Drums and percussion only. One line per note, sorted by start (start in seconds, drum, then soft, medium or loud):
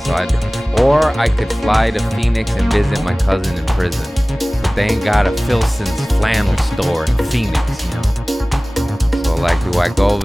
0.05 open hi-hat loud
0.05 tambourine medium
0.17 closed hi-hat soft
0.29 kick loud
0.29 closed hi-hat medium
0.29 tambourine medium
0.42 closed hi-hat soft
0.53 open hi-hat loud
0.53 tambourine medium
0.66 kick medium
0.78 kick loud
0.78 snare loud
0.78 clap loud
0.78 closed hi-hat medium
0.78 tambourine medium
0.90 snare soft
1.02 cross-stick medium
1.02 open hi-hat loud
1.02 tambourine medium
1.14 closed hi-hat soft
1.26 kick loud
1.26 closed hi-hat medium
1.26 tambourine medium
1.38 cross-stick medium
1.38 snare medium
1.50 cross-stick medium
1.50 open hi-hat loud
1.50 tambourine medium
1.62 closed hi-hat soft
1.74 kick loud
1.74 snare loud
1.74 clap loud
1.74 closed hi-hat medium
1.74 open hi-hat medium
1.87 closed hi-hat soft
1.99 open hi-hat loud
1.99 tambourine medium
2.11 closed hi-hat soft
2.23 kick loud
2.23 closed hi-hat medium
2.23 tambourine medium
2.35 closed hi-hat soft
2.47 open hi-hat loud
2.47 tambourine medium
2.59 kick medium
2.59 snare medium
2.59 closed hi-hat soft
2.71 kick loud
2.71 snare loud
2.71 clap loud
2.71 closed hi-hat medium
2.71 tambourine medium
2.84 closed hi-hat soft
2.95 open hi-hat loud
2.95 tambourine medium
3.08 closed hi-hat soft
3.19 kick loud
3.19 closed hi-hat medium
3.19 tambourine soft
3.19 tambourine medium
3.32 cross-stick medium
3.44 open hi-hat loud
3.44 tambourine medium
3.56 tambourine soft
3.68 kick loud
3.68 snare loud
3.68 clap loud
3.68 closed hi-hat medium
3.68 tambourine soft
3.68 tambourine medium
3.80 closed hi-hat soft
3.80 tambourine soft
3.92 open hi-hat loud
3.92 tambourine medium
4.04 closed hi-hat soft
4.04 tambourine soft
4.16 kick loud
4.16 closed hi-hat medium
4.16 tambourine medium
4.16 tambourine soft
4.29 closed hi-hat soft
4.40 open hi-hat loud
4.40 tambourine medium
4.53 kick medium
4.53 tambourine soft
4.65 kick loud
4.65 snare loud
4.65 clap loud
4.65 closed hi-hat medium
4.65 tambourine medium
4.65 tambourine soft
4.77 snare soft
4.77 tambourine soft
4.89 cross-stick medium
4.89 open hi-hat loud
4.89 tambourine medium
5.01 closed hi-hat soft
5.01 tambourine soft
5.13 kick loud
5.13 closed hi-hat medium
5.13 tambourine medium
5.13 tambourine soft
5.25 cross-stick medium
5.25 snare medium
5.37 open hi-hat loud
5.37 tambourine medium
5.50 closed hi-hat soft
5.50 tambourine soft
5.61 kick loud
5.61 snare loud
5.61 clap loud
5.61 closed hi-hat medium
5.61 open hi-hat medium
5.61 tambourine soft
5.73 closed hi-hat soft
5.73 tambourine soft
5.86 open hi-hat medium
5.86 tambourine medium
5.98 closed hi-hat medium
5.98 tambourine soft
6.10 kick loud
6.10 closed hi-hat medium
6.10 tambourine medium
6.10 tambourine soft
6.22 closed hi-hat medium
6.34 open hi-hat loud
6.34 tambourine medium
6.46 kick medium
6.46 snare medium
6.46 tambourine soft
6.58 kick loud
6.58 snare loud
6.58 clap loud
6.58 closed hi-hat medium
6.58 tambourine medium
6.58 tambourine soft
6.70 closed hi-hat soft
6.70 tambourine soft
6.82 open hi-hat loud
6.82 tambourine medium
6.95 closed hi-hat soft
6.95 tambourine soft
7.07 kick loud
7.07 closed hi-hat medium
7.07 tambourine soft
7.07 tambourine medium
7.19 cross-stick medium
7.31 open hi-hat loud
7.31 tambourine medium
7.43 tambourine soft
7.55 kick loud
7.55 snare loud
7.55 clap loud
7.55 closed hi-hat medium
7.55 tambourine soft
7.55 tambourine medium
7.67 closed hi-hat soft
7.67 tambourine soft
7.79 snare loud
7.79 open hi-hat loud
7.79 tambourine medium
7.92 closed hi-hat medium
7.92 tambourine soft
8.03 kick loud
8.03 closed hi-hat medium
8.03 tambourine medium
8.16 closed hi-hat medium
8.28 open hi-hat medium
8.28 tambourine medium
8.39 kick medium
8.39 tambourine soft
8.52 kick loud
8.52 snare loud
8.52 clap loud
8.52 closed hi-hat medium
8.52 tambourine medium
8.64 snare soft
8.64 tambourine soft
8.76 cross-stick medium
8.76 open hi-hat loud
8.76 tambourine medium
8.88 closed hi-hat soft
8.88 tambourine soft
9.00 kick loud
9.00 closed hi-hat medium
9.00 tambourine medium
9.12 cross-stick medium
9.12 snare medium
9.12 closed hi-hat soft
9.12 tambourine soft
9.24 kick medium
9.24 open hi-hat loud
9.24 tambourine medium
9.37 closed hi-hat soft
9.37 tambourine soft
9.49 kick loud
9.49 snare loud
9.49 clap loud
9.49 closed hi-hat medium
9.49 open hi-hat medium
9.49 tambourine medium
9.61 closed hi-hat soft
9.61 tambourine soft
9.73 open hi-hat loud
9.73 tambourine medium
9.85 closed hi-hat medium
9.85 tambourine soft
9.97 kick loud
9.97 closed hi-hat medium
9.97 tambourine medium
10.09 closed hi-hat medium
10.09 tambourine soft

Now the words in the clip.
so I'd, or I could fly to Phoenix and visit my cousin in prison, but they ain't got a Filson's flannel store in Phoenix, you know? So, like, do I go